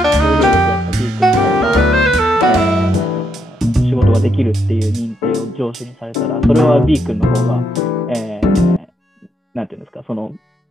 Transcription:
Already playing: D#2
0.04 D4
0.12 D2, hi-hat pedal, ride
0.20 D#4
0.39 D3 G3 C4 F4 A#4, snare
0.43 G4
0.52 F2, ride
0.93 A2, hi-hat pedal, ride
1.22 F#4
1.33 G2 D3 G3 C4 F4 A#4, ride
1.37 G4
1.47 F2
1.60 D#2 A#4
1.73 D2 F#3 B3 E4 A4 D5, ride
1.78 B4
1.93 C5
2.06 B4
2.13 E2, hi-hat pedal, ride
2.19 A4
2.40 F#3 B3 E4 F#4 A4 D5, muted upright bass stroke, ride
2.54 F#2 E4, ride
2.93 E3 A3 D4 G4 B4, closed hi-hat
3.34 closed hi-hat
3.61 A#2, closed hi-hat
3.74 B2, closed hi-hat
4.00 G2 G3 C4 F4 B4 D5
4.14 closed hi-hat
4.54 closed hi-hat
4.81 closed hi-hat
4.94 closed hi-hat
5.22 D3 G3 C4 F4 A4
5.34 closed hi-hat
5.74 closed hi-hat
6.14 D3 G3 C4 F4 A4, closed hi-hat
6.43 A#2
6.54 D3 G3 C4 F4 A4, closed hi-hat
6.58 B2
6.82 D2
6.95 F2, closed hi-hat
7.22 B2 F3 E4 A4 C5
7.35 closed hi-hat
7.75 E3 A3 D4 G4 B4, closed hi-hat
8.15 closed hi-hat
8.43 D3 G3 C4 F4 A4
8.55 F3, closed hi-hat

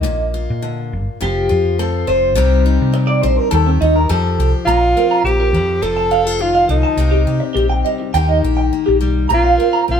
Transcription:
Already playing: A#3 D#5
0.03 A#1 A#2, muted steel-string acoustic guitar stroke
0.34 F4
0.50 A#2
0.62 D3
0.93 G1
1.21 F1 F3 F4 G4
1.49 F2 F4
1.79 C4 F4 A4
2.07 F1 F4 C5
2.35 C2 C3 G3 C4 D#4 G4
2.66 D#4
2.81 C3
2.93 C3, muted clean electric guitar stroke
3.07 D5
3.22 A#1 D3 C5
3.37 A#4
3.51 D#2 D#3 G4 A4
3.66 C4
3.81 D#2 D#4
3.96 A#4
4.09 F2 F3 G4 A4
4.38 C2 G4
4.65 A#1 A#2 F4 A#5, muted steel-string acoustic guitar stroke
4.81 muted clean electric guitar stroke
4.97 C4 A#4
5.11 A#5
5.24 A#1 C4 G4
5.40 A#4
5.53 F2 F3
5.82 F1 F3 F4 A4
5.96 A5
6.11 D4 F5
6.25 F4 A4
6.39 D#3 F4
6.55 F5
6.68 C2 D3 D#4 A4
6.83 A5
6.97 C2 C3 C4 D#4 G4
7.11 G4
7.27 C3 G4
7.40 muted clean electric guitar stroke
7.54 A#1 C4 G4
7.70 G5
7.85 G3 D#5
8.00 muted clean electric guitar stroke
8.14 D#2 D#3 A#3 D#4 G4 G5
8.29 D#5
8.43 A#1 G4
8.57 G5
8.73 A#3
8.86 A#1 G4
9.01 B1 G3
9.29 A#1 A#2 C4 A#5
9.34 F4
9.44 F5
9.58 C4 A#4
9.73 A#5
9.88 A#1 C4 F4

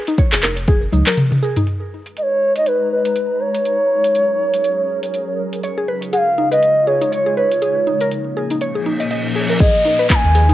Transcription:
0.07 D#4, closed hi-hat, shaker
0.18 C#5, kick, closed hi-hat, shaker
0.32 F1 G#4, clap
0.43 A#4, clap, shaker
0.57 closed hi-hat, shaker
0.68 F1 G#4, kick, closed hi-hat, shaker
0.82 shaker
0.92 C#2 D#4, high tom, shaker
1.06 A#4, clap, closed hi-hat, high tom, shaker
1.17 closed hi-hat, mid tom, shaker
1.32 mid tom, shaker
1.43 G#4, shaker
1.56 D#4, closed hi-hat, mid tom, shaker
1.67 G#3 D#4 B4 A#5, closed hi-hat
2.06 closed hi-hat
2.17 D#5, closed hi-hat
2.23 C#5
2.56 D#5, closed hi-hat
2.66 B4, closed hi-hat
2.92 B4
3.05 closed hi-hat
3.16 closed hi-hat
3.41 C#5
3.55 closed hi-hat
3.65 F#3 C#4 G#4 A#4, closed hi-hat
4.04 closed hi-hat
4.15 closed hi-hat
4.54 closed hi-hat
4.64 closed hi-hat
5.03 closed hi-hat
5.14 closed hi-hat
5.53 closed hi-hat
5.63 C#3 G#3 D#4 F4 C#5, closed hi-hat
5.78 G#4
5.88 B4
6.02 closed hi-hat
6.13 G#4 F#5, closed hi-hat
6.18 F5
6.38 D#4
6.52 B4 D#5, closed hi-hat
6.63 closed hi-hat
6.87 G#4 C#5
7.01 D#4, closed hi-hat
7.12 C#5, closed hi-hat
7.26 G#4
7.37 B4 C#5
7.51 closed hi-hat
7.61 A#2 F3 A#3 C#4 G#4, closed hi-hat
7.87 D#4
8.01 A#4, closed hi-hat
8.11 closed hi-hat
8.37 G#4
8.50 D#4, closed hi-hat
8.61 C#5, closed hi-hat, reverse cymbal
8.75 G#4
8.86 D#4
9.00 D#5, closed hi-hat
9.11 D#5, closed hi-hat
9.36 G#4
9.49 A#4, closed hi-hat
9.60 G#1 G#3 D#4 G#4 A#4 B4 D#5, kick, crash, downlifter, shaker
9.74 closed hi-hat, shaker
9.85 D#4, open hi-hat, shaker
9.99 B4, closed hi-hat, shaker
10.10 B5, kick, clap, shaker
10.15 G#5
10.24 D#2, closed hi-hat
10.35 G#4, open hi-hat, shaker
10.49 D#4, closed hi-hat, shaker

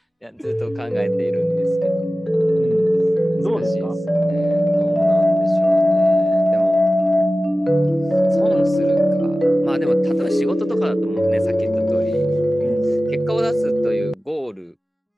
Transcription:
0.43 A2 A4
0.66 C#4
0.91 F#3 B4
0.98 B4
1.06 B4
1.13 C#4 B4
1.20 B4
1.27 B4
1.36 E3 B4
1.43 B4
1.50 B4
1.57 C#4 B4
1.65 B4
1.72 B4
1.82 F#3 C#5
2.03 C#4
2.26 E3 A4
2.34 A4
2.41 A4
2.49 C#4 A4
2.57 A4
2.64 A4
2.71 F#3 A4
2.79 A4
2.87 A4
2.94 C#4 A4
3.00 A4
3.08 A4
3.17 E3 B4
3.39 C#4
3.62 F#3 C#5
3.84 C#4
4.07 E3 D5
4.15 D5
4.23 D5
4.30 D4 D5
4.38 D5
4.44 D5
4.51 F#3 D5
4.59 D5
4.67 D5
4.74 D4 D5
4.81 D5
4.88 D5
4.96 F#3 E5
5.02 E5
5.09 E5
5.16 D4 E5
5.23 E5
5.30 E5
5.37 E5
5.41 F#3 E5
5.50 E5
5.57 E5
5.64 D4 E5
5.71 E5
5.78 E5
5.85 F#3 E5
5.91 E5
5.99 E5
6.06 D4 E5
6.13 E5
6.20 E5
6.26 E5
6.32 F#3 E5
6.39 E5
6.46 E5
6.53 D4 E5
6.60 E5
6.66 E5
6.73 E5
6.77 F#3 E5
6.87 E5
6.93 E5
6.99 D4 E5
7.06 E5
7.13 E5
7.21 F#3
7.44 D4
7.66 D3 B4
7.88 E4
8.11 F#3 C#5
8.18 C#5
8.25 C#5
8.31 E4 C#5
8.39 C#5
8.45 C#5
8.53 D4 C#5
8.59 C#5
8.67 C#5
8.74 E4 C#5
8.82 C#5
8.89 C#5
8.97 F#3 D5
9.20 E4
9.41 D4 B4
9.65 E4
9.87 F#3 B4
10.07 E4
10.29 D4 G#4
10.50 E4
10.72 F#3 A4
10.95 E4
11.17 G2 C#5
11.24 C#5
11.32 C#5
11.39 F4 C#5
11.46 C#5
11.53 C#5
11.59 C#5
11.65 A3 C#5
11.74 C#5
11.80 C#5
11.87 F4 C#5
11.94 C#5
12.02 C#5
12.13 D3 B4
12.21 B4
12.28 B4
12.36 F4 B4
12.44 B4
12.52 B4
12.60 A3 B4
12.68 B4
12.76 B4
12.84 F4 B4
12.92 B4
12.98 B4
13.05 D3 B4
13.13 B4
13.20 B4
13.29 F4 B4
13.37 B4
13.46 B4
13.53 A3 B4
13.61 B4
13.69 B4
13.76 F4 B4
13.83 B4
13.91 B4
14.01 D3

